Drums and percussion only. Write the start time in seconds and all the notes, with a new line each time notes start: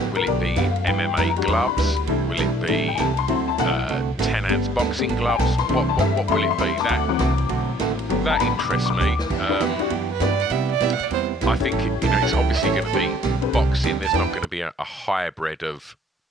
0.15 ride
0.27 ride
0.56 snare, hi-hat pedal, ride
0.76 ride
0.87 ride
1.17 snare, hi-hat pedal, ride
1.36 ride
1.48 ride
1.78 snare, hi-hat pedal, ride
1.96 ride
2.07 ride
2.37 snare, hi-hat pedal, ride
2.67 ride
2.97 snare, hi-hat pedal, ride
3.17 ride
3.28 ride
3.58 snare, hi-hat pedal, ride
3.89 ride
4.19 snare, hi-hat pedal, ride
4.49 ride
4.79 snare, hi-hat pedal, ride
4.98 ride
5.09 ride
5.39 snare, hi-hat pedal, ride
5.58 snare, ride
5.69 ride
5.99 snare, hi-hat pedal, ride
6.17 ride
6.28 ride
6.58 snare, hi-hat pedal, ride
6.78 snare, ride
6.89 ride
7.19 snare, hi-hat pedal, ride
7.38 ride
7.49 ride
7.79 snare, hi-hat pedal, ride
7.99 ride
8.10 ride
8.40 snare, hi-hat pedal, ride
8.59 ride
8.70 ride
9.00 hi-hat pedal
9.19 snare
9.30 kick, crash
9.60 snare, hi-hat pedal, ride
9.79 ride
9.90 ride
10.20 snare, hi-hat pedal, ride
10.40 ride
10.50 ride
10.80 snare, hi-hat pedal, ride
10.99 ride
11.11 ride
11.41 snare, hi-hat pedal, ride
11.60 kick, ride
11.72 ride
12.02 snare, hi-hat pedal, ride
12.12 snare
12.23 snare
12.33 ride
12.63 snare, hi-hat pedal, ride
12.82 ride
12.93 ride
13.23 snare, hi-hat pedal, ride
13.42 ride
13.53 ride
13.84 snare, hi-hat pedal, ride
14.03 ride
14.14 ride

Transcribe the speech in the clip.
Will it be MMA gloves? Will it be uh, ten ounce boxing gloves? What what what will it be? That that interests me. Um, I think you know it's obviously going to be boxing. There's not going to be a, a hybrid of,